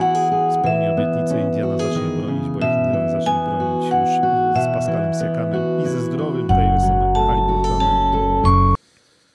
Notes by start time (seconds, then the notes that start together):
Already playing: E3 B3 E4
0.00 F#4 F#5
0.15 G#4
0.31 G#4
0.64 E3 E5
0.97 B3
1.30 C#4
1.63 F#4
1.79 G#4
1.95 D#3
2.28 C#3
2.61 B2 E5
2.93 E3
3.26 B3 G#5
3.60 F#4
3.91 E4 F#5
4.23 F#4
4.55 B2 E5
4.88 E3
5.20 B3
5.53 F#4
5.85 E4
6.19 F#4
6.49 F#1 F#2 F#5
6.83 F#3
7.15 A3 A5
7.49 F#4
7.64 A4
7.80 C#4 A5
8.13 A4
8.44 F#1 F#2 C#6